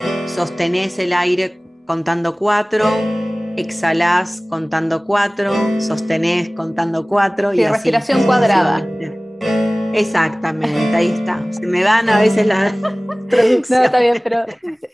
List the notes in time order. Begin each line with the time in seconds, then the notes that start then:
0.00 B2 E3
0.05 G#3 D4
2.79 A2 E3 A3
2.85 C4
5.48 C3 E3
5.53 A3 E4
8.11 G2 E3 A#3
8.17 E4
9.41 A2 E3
9.45 A3 C#4
10.73 D3 F3
10.77 A3 D4
12.06 D3 G3
12.10 A#3 E4
13.40 C#3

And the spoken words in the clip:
sostenés el aire contando cuatro, exhalás contando cuatro, sostenés contando cuatro. y respiración cuadrada. Exactamente, ahí está. Se me van a veces las, no, está bien, pero